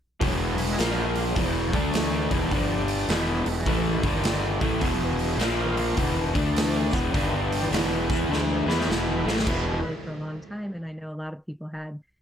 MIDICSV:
0, 0, Header, 1, 5, 480
1, 0, Start_track
1, 0, Tempo, 576923
1, 171, Time_signature, 4, 2, 24, 8
1, 4491, Tempo, 582524
1, 9192, End_track
2, 0, Start_track
2, 0, Title_t, "Tonewheel organ"
2, 0, Program_c, 0, 16
2, 180, Note_on_c, 0, 76, 70
2, 185, Note_on_c, 0, 68, 71
2, 189, Note_on_c, 0, 59, 65
2, 650, Note_off_c, 0, 76, 0
2, 652, Note_off_c, 0, 68, 0
2, 655, Note_off_c, 0, 59, 0
2, 661, Note_on_c, 0, 65, 65
2, 672, Note_on_c, 0, 77, 67
2, 1130, Note_off_c, 0, 65, 0
2, 1135, Note_off_c, 0, 77, 0
2, 1445, Note_on_c, 0, 62, 69
2, 1447, Note_on_c, 0, 57, 69
2, 1447, Note_on_c, 0, 74, 68
2, 1916, Note_off_c, 0, 57, 0
2, 1916, Note_off_c, 0, 62, 0
2, 1917, Note_off_c, 0, 74, 0
2, 2090, Note_on_c, 0, 74, 74
2, 2096, Note_on_c, 0, 55, 71
2, 2099, Note_on_c, 0, 62, 69
2, 2563, Note_off_c, 0, 74, 0
2, 2566, Note_off_c, 0, 55, 0
2, 2568, Note_off_c, 0, 62, 0
2, 2570, Note_on_c, 0, 71, 67
2, 2572, Note_on_c, 0, 64, 65
2, 2577, Note_on_c, 0, 56, 63
2, 3344, Note_on_c, 0, 55, 71
2, 3346, Note_on_c, 0, 74, 69
2, 3350, Note_off_c, 0, 71, 0
2, 3351, Note_off_c, 0, 64, 0
2, 3352, Note_on_c, 0, 62, 72
2, 3353, Note_off_c, 0, 56, 0
2, 3824, Note_on_c, 0, 76, 70
2, 3826, Note_off_c, 0, 55, 0
2, 3827, Note_off_c, 0, 74, 0
2, 3829, Note_on_c, 0, 59, 65
2, 3829, Note_on_c, 0, 68, 66
2, 3830, Note_off_c, 0, 62, 0
2, 4477, Note_off_c, 0, 76, 0
2, 4477, Note_on_c, 0, 77, 63
2, 4480, Note_off_c, 0, 59, 0
2, 4480, Note_off_c, 0, 68, 0
2, 4483, Note_on_c, 0, 58, 66
2, 4483, Note_on_c, 0, 65, 62
2, 4957, Note_off_c, 0, 77, 0
2, 4960, Note_off_c, 0, 58, 0
2, 4960, Note_off_c, 0, 65, 0
2, 5270, Note_on_c, 0, 74, 68
2, 5271, Note_on_c, 0, 57, 66
2, 5276, Note_on_c, 0, 62, 67
2, 5747, Note_off_c, 0, 57, 0
2, 5747, Note_off_c, 0, 74, 0
2, 5750, Note_off_c, 0, 62, 0
2, 5923, Note_on_c, 0, 55, 69
2, 5930, Note_on_c, 0, 62, 72
2, 5930, Note_on_c, 0, 74, 70
2, 6399, Note_off_c, 0, 55, 0
2, 6403, Note_off_c, 0, 62, 0
2, 6403, Note_off_c, 0, 74, 0
2, 6410, Note_on_c, 0, 64, 62
2, 6410, Note_on_c, 0, 71, 67
2, 6411, Note_on_c, 0, 56, 66
2, 7823, Note_off_c, 0, 64, 0
2, 7825, Note_off_c, 0, 71, 0
2, 7832, Note_off_c, 0, 56, 0
2, 7833, Note_on_c, 0, 64, 74
2, 7835, Note_on_c, 0, 71, 64
2, 7842, Note_on_c, 0, 56, 69
2, 8215, Note_off_c, 0, 64, 0
2, 8215, Note_off_c, 0, 71, 0
2, 8219, Note_off_c, 0, 56, 0
2, 9192, End_track
3, 0, Start_track
3, 0, Title_t, "Overdriven electric guitar"
3, 0, Program_c, 1, 29
3, 171, Note_on_c, 1, 40, 86
3, 174, Note_on_c, 1, 47, 92
3, 176, Note_on_c, 1, 52, 97
3, 644, Note_off_c, 1, 47, 0
3, 645, Note_off_c, 1, 40, 0
3, 647, Note_off_c, 1, 52, 0
3, 648, Note_on_c, 1, 46, 93
3, 652, Note_on_c, 1, 53, 99
3, 656, Note_on_c, 1, 58, 105
3, 1123, Note_off_c, 1, 46, 0
3, 1125, Note_off_c, 1, 53, 0
3, 1127, Note_off_c, 1, 58, 0
3, 1127, Note_on_c, 1, 40, 88
3, 1131, Note_on_c, 1, 47, 98
3, 1137, Note_on_c, 1, 52, 92
3, 1427, Note_off_c, 1, 40, 0
3, 1429, Note_off_c, 1, 47, 0
3, 1432, Note_off_c, 1, 52, 0
3, 1449, Note_on_c, 1, 50, 88
3, 1452, Note_on_c, 1, 57, 92
3, 1453, Note_on_c, 1, 62, 101
3, 1913, Note_off_c, 1, 50, 0
3, 1915, Note_off_c, 1, 57, 0
3, 1915, Note_off_c, 1, 62, 0
3, 1922, Note_on_c, 1, 40, 91
3, 1928, Note_on_c, 1, 47, 102
3, 1931, Note_on_c, 1, 52, 99
3, 2085, Note_off_c, 1, 40, 0
3, 2088, Note_off_c, 1, 47, 0
3, 2089, Note_off_c, 1, 52, 0
3, 2094, Note_on_c, 1, 43, 79
3, 2100, Note_on_c, 1, 50, 84
3, 2106, Note_on_c, 1, 55, 100
3, 2565, Note_off_c, 1, 43, 0
3, 2568, Note_off_c, 1, 50, 0
3, 2571, Note_off_c, 1, 55, 0
3, 2572, Note_on_c, 1, 40, 93
3, 2574, Note_on_c, 1, 47, 92
3, 2578, Note_on_c, 1, 52, 95
3, 2869, Note_off_c, 1, 40, 0
3, 2870, Note_off_c, 1, 47, 0
3, 2872, Note_off_c, 1, 52, 0
3, 2885, Note_on_c, 1, 40, 64
3, 2887, Note_on_c, 1, 47, 71
3, 3017, Note_off_c, 1, 40, 0
3, 3018, Note_off_c, 1, 47, 0
3, 3045, Note_on_c, 1, 45, 83
3, 3049, Note_on_c, 1, 52, 99
3, 3054, Note_on_c, 1, 57, 96
3, 3346, Note_off_c, 1, 45, 0
3, 3348, Note_off_c, 1, 52, 0
3, 3350, Note_off_c, 1, 57, 0
3, 3356, Note_on_c, 1, 43, 85
3, 3357, Note_on_c, 1, 50, 96
3, 3362, Note_on_c, 1, 55, 99
3, 3828, Note_off_c, 1, 43, 0
3, 3828, Note_off_c, 1, 50, 0
3, 3831, Note_off_c, 1, 55, 0
3, 3835, Note_on_c, 1, 45, 86
3, 3837, Note_on_c, 1, 52, 93
3, 3840, Note_on_c, 1, 57, 99
3, 3999, Note_off_c, 1, 52, 0
3, 4001, Note_off_c, 1, 45, 0
3, 4001, Note_on_c, 1, 40, 93
3, 4004, Note_on_c, 1, 47, 97
3, 4005, Note_off_c, 1, 57, 0
3, 4009, Note_on_c, 1, 52, 105
3, 4474, Note_off_c, 1, 47, 0
3, 4478, Note_on_c, 1, 46, 83
3, 4481, Note_off_c, 1, 40, 0
3, 4481, Note_off_c, 1, 52, 0
3, 4485, Note_on_c, 1, 53, 96
3, 4488, Note_on_c, 1, 58, 103
3, 4957, Note_off_c, 1, 46, 0
3, 4960, Note_off_c, 1, 53, 0
3, 4960, Note_on_c, 1, 40, 97
3, 4960, Note_on_c, 1, 47, 98
3, 4962, Note_off_c, 1, 58, 0
3, 4965, Note_on_c, 1, 52, 96
3, 5263, Note_off_c, 1, 40, 0
3, 5263, Note_off_c, 1, 47, 0
3, 5265, Note_off_c, 1, 52, 0
3, 5270, Note_on_c, 1, 50, 97
3, 5275, Note_on_c, 1, 57, 97
3, 5279, Note_on_c, 1, 62, 101
3, 5743, Note_off_c, 1, 50, 0
3, 5745, Note_off_c, 1, 57, 0
3, 5747, Note_off_c, 1, 62, 0
3, 5752, Note_on_c, 1, 40, 91
3, 5752, Note_on_c, 1, 47, 99
3, 5758, Note_on_c, 1, 52, 105
3, 5927, Note_off_c, 1, 40, 0
3, 5927, Note_on_c, 1, 43, 84
3, 5930, Note_off_c, 1, 47, 0
3, 5930, Note_on_c, 1, 50, 94
3, 5932, Note_off_c, 1, 52, 0
3, 5932, Note_on_c, 1, 55, 96
3, 6401, Note_off_c, 1, 43, 0
3, 6402, Note_off_c, 1, 50, 0
3, 6404, Note_off_c, 1, 55, 0
3, 6406, Note_on_c, 1, 40, 91
3, 6410, Note_on_c, 1, 47, 84
3, 6412, Note_on_c, 1, 52, 97
3, 6699, Note_off_c, 1, 52, 0
3, 6705, Note_off_c, 1, 40, 0
3, 6705, Note_off_c, 1, 47, 0
3, 6708, Note_on_c, 1, 52, 90
3, 6710, Note_on_c, 1, 59, 94
3, 6718, Note_on_c, 1, 64, 103
3, 6877, Note_off_c, 1, 52, 0
3, 6878, Note_off_c, 1, 59, 0
3, 6882, Note_off_c, 1, 64, 0
3, 6883, Note_on_c, 1, 50, 96
3, 6889, Note_on_c, 1, 57, 89
3, 6889, Note_on_c, 1, 62, 99
3, 7184, Note_off_c, 1, 50, 0
3, 7187, Note_off_c, 1, 57, 0
3, 7187, Note_off_c, 1, 62, 0
3, 7190, Note_on_c, 1, 52, 99
3, 7196, Note_on_c, 1, 59, 87
3, 7196, Note_on_c, 1, 64, 101
3, 7359, Note_off_c, 1, 52, 0
3, 7362, Note_off_c, 1, 59, 0
3, 7362, Note_off_c, 1, 64, 0
3, 7367, Note_on_c, 1, 40, 93
3, 7370, Note_on_c, 1, 47, 85
3, 7374, Note_on_c, 1, 52, 101
3, 7664, Note_off_c, 1, 52, 0
3, 7665, Note_off_c, 1, 47, 0
3, 7667, Note_off_c, 1, 40, 0
3, 7669, Note_on_c, 1, 45, 90
3, 7674, Note_on_c, 1, 52, 85
3, 7677, Note_on_c, 1, 57, 100
3, 7838, Note_off_c, 1, 45, 0
3, 7839, Note_on_c, 1, 40, 99
3, 7841, Note_off_c, 1, 52, 0
3, 7843, Note_off_c, 1, 57, 0
3, 7850, Note_on_c, 1, 47, 98
3, 7854, Note_on_c, 1, 52, 91
3, 8091, Note_off_c, 1, 40, 0
3, 8096, Note_off_c, 1, 47, 0
3, 8098, Note_off_c, 1, 52, 0
3, 9192, End_track
4, 0, Start_track
4, 0, Title_t, "Fingered electric bass"
4, 0, Program_c, 2, 33
4, 177, Note_on_c, 2, 28, 92
4, 620, Note_off_c, 2, 28, 0
4, 662, Note_on_c, 2, 34, 89
4, 1102, Note_off_c, 2, 34, 0
4, 1132, Note_on_c, 2, 28, 91
4, 1418, Note_off_c, 2, 28, 0
4, 1438, Note_on_c, 2, 38, 92
4, 1884, Note_off_c, 2, 38, 0
4, 1926, Note_on_c, 2, 28, 96
4, 2080, Note_off_c, 2, 28, 0
4, 2092, Note_on_c, 2, 31, 91
4, 2536, Note_off_c, 2, 31, 0
4, 2565, Note_on_c, 2, 28, 90
4, 2853, Note_off_c, 2, 28, 0
4, 2877, Note_on_c, 2, 28, 82
4, 3036, Note_off_c, 2, 28, 0
4, 3043, Note_on_c, 2, 33, 90
4, 3333, Note_off_c, 2, 33, 0
4, 3355, Note_on_c, 2, 31, 88
4, 3803, Note_off_c, 2, 31, 0
4, 3843, Note_on_c, 2, 33, 95
4, 4000, Note_off_c, 2, 33, 0
4, 4011, Note_on_c, 2, 28, 92
4, 4458, Note_off_c, 2, 28, 0
4, 4466, Note_on_c, 2, 34, 91
4, 4923, Note_off_c, 2, 34, 0
4, 4966, Note_on_c, 2, 28, 92
4, 5253, Note_off_c, 2, 28, 0
4, 5278, Note_on_c, 2, 38, 92
4, 5723, Note_off_c, 2, 38, 0
4, 5753, Note_on_c, 2, 28, 92
4, 5913, Note_off_c, 2, 28, 0
4, 5927, Note_on_c, 2, 31, 98
4, 6373, Note_off_c, 2, 31, 0
4, 6397, Note_on_c, 2, 28, 92
4, 6688, Note_off_c, 2, 28, 0
4, 6712, Note_on_c, 2, 40, 92
4, 6866, Note_off_c, 2, 40, 0
4, 6871, Note_on_c, 2, 38, 91
4, 7165, Note_off_c, 2, 38, 0
4, 7179, Note_on_c, 2, 40, 95
4, 7346, Note_off_c, 2, 40, 0
4, 7357, Note_on_c, 2, 28, 96
4, 7649, Note_off_c, 2, 28, 0
4, 7662, Note_on_c, 2, 33, 93
4, 7828, Note_off_c, 2, 33, 0
4, 7844, Note_on_c, 2, 28, 91
4, 8133, Note_off_c, 2, 28, 0
4, 9192, End_track
5, 0, Start_track
5, 0, Title_t, "Drums"
5, 178, Note_on_c, 9, 36, 101
5, 182, Note_on_c, 9, 46, 75
5, 261, Note_off_c, 9, 36, 0
5, 265, Note_off_c, 9, 46, 0
5, 482, Note_on_c, 9, 46, 58
5, 565, Note_off_c, 9, 46, 0
5, 656, Note_on_c, 9, 46, 78
5, 670, Note_on_c, 9, 38, 104
5, 739, Note_off_c, 9, 46, 0
5, 753, Note_off_c, 9, 38, 0
5, 960, Note_on_c, 9, 46, 61
5, 1044, Note_off_c, 9, 46, 0
5, 1132, Note_on_c, 9, 46, 86
5, 1135, Note_on_c, 9, 36, 95
5, 1215, Note_off_c, 9, 46, 0
5, 1218, Note_off_c, 9, 36, 0
5, 1441, Note_on_c, 9, 46, 62
5, 1443, Note_on_c, 9, 36, 112
5, 1524, Note_off_c, 9, 46, 0
5, 1526, Note_off_c, 9, 36, 0
5, 1611, Note_on_c, 9, 46, 86
5, 1625, Note_on_c, 9, 38, 113
5, 1694, Note_off_c, 9, 46, 0
5, 1708, Note_off_c, 9, 38, 0
5, 1923, Note_on_c, 9, 36, 109
5, 1924, Note_on_c, 9, 46, 59
5, 2006, Note_off_c, 9, 36, 0
5, 2007, Note_off_c, 9, 46, 0
5, 2092, Note_on_c, 9, 36, 100
5, 2092, Note_on_c, 9, 46, 72
5, 2175, Note_off_c, 9, 36, 0
5, 2175, Note_off_c, 9, 46, 0
5, 2396, Note_on_c, 9, 46, 54
5, 2479, Note_off_c, 9, 46, 0
5, 2567, Note_on_c, 9, 46, 74
5, 2582, Note_on_c, 9, 38, 102
5, 2651, Note_off_c, 9, 46, 0
5, 2665, Note_off_c, 9, 38, 0
5, 2879, Note_on_c, 9, 46, 59
5, 2962, Note_off_c, 9, 46, 0
5, 3048, Note_on_c, 9, 36, 101
5, 3049, Note_on_c, 9, 46, 72
5, 3132, Note_off_c, 9, 36, 0
5, 3133, Note_off_c, 9, 46, 0
5, 3355, Note_on_c, 9, 46, 55
5, 3357, Note_on_c, 9, 36, 101
5, 3438, Note_off_c, 9, 46, 0
5, 3440, Note_off_c, 9, 36, 0
5, 3524, Note_on_c, 9, 46, 81
5, 3538, Note_on_c, 9, 38, 118
5, 3607, Note_off_c, 9, 46, 0
5, 3622, Note_off_c, 9, 38, 0
5, 3837, Note_on_c, 9, 46, 56
5, 3838, Note_on_c, 9, 36, 107
5, 3920, Note_off_c, 9, 46, 0
5, 3921, Note_off_c, 9, 36, 0
5, 4002, Note_on_c, 9, 46, 77
5, 4007, Note_on_c, 9, 36, 104
5, 4086, Note_off_c, 9, 46, 0
5, 4090, Note_off_c, 9, 36, 0
5, 4318, Note_on_c, 9, 46, 54
5, 4401, Note_off_c, 9, 46, 0
5, 4489, Note_on_c, 9, 46, 70
5, 4503, Note_on_c, 9, 38, 106
5, 4572, Note_off_c, 9, 46, 0
5, 4586, Note_off_c, 9, 38, 0
5, 4800, Note_on_c, 9, 46, 60
5, 4882, Note_off_c, 9, 46, 0
5, 4961, Note_on_c, 9, 46, 77
5, 4968, Note_on_c, 9, 36, 96
5, 5044, Note_off_c, 9, 46, 0
5, 5050, Note_off_c, 9, 36, 0
5, 5277, Note_on_c, 9, 36, 101
5, 5277, Note_on_c, 9, 46, 64
5, 5359, Note_off_c, 9, 36, 0
5, 5359, Note_off_c, 9, 46, 0
5, 5452, Note_on_c, 9, 46, 90
5, 5466, Note_on_c, 9, 38, 117
5, 5534, Note_off_c, 9, 46, 0
5, 5548, Note_off_c, 9, 38, 0
5, 5754, Note_on_c, 9, 46, 61
5, 5756, Note_on_c, 9, 36, 106
5, 5837, Note_off_c, 9, 46, 0
5, 5839, Note_off_c, 9, 36, 0
5, 5929, Note_on_c, 9, 36, 104
5, 5933, Note_on_c, 9, 46, 79
5, 6012, Note_off_c, 9, 36, 0
5, 6016, Note_off_c, 9, 46, 0
5, 6242, Note_on_c, 9, 46, 57
5, 6324, Note_off_c, 9, 46, 0
5, 6410, Note_on_c, 9, 46, 81
5, 6424, Note_on_c, 9, 38, 104
5, 6493, Note_off_c, 9, 46, 0
5, 6507, Note_off_c, 9, 38, 0
5, 6715, Note_on_c, 9, 36, 109
5, 6717, Note_on_c, 9, 46, 60
5, 6798, Note_off_c, 9, 36, 0
5, 6799, Note_off_c, 9, 46, 0
5, 6908, Note_on_c, 9, 38, 62
5, 6990, Note_off_c, 9, 38, 0
5, 7210, Note_on_c, 9, 38, 72
5, 7292, Note_off_c, 9, 38, 0
5, 7302, Note_on_c, 9, 38, 63
5, 7384, Note_off_c, 9, 38, 0
5, 7388, Note_on_c, 9, 38, 95
5, 7470, Note_off_c, 9, 38, 0
5, 7694, Note_on_c, 9, 38, 98
5, 7777, Note_off_c, 9, 38, 0
5, 7781, Note_on_c, 9, 38, 86
5, 7844, Note_on_c, 9, 49, 87
5, 7845, Note_on_c, 9, 36, 100
5, 7863, Note_off_c, 9, 38, 0
5, 7927, Note_off_c, 9, 36, 0
5, 7927, Note_off_c, 9, 49, 0
5, 9192, End_track
0, 0, End_of_file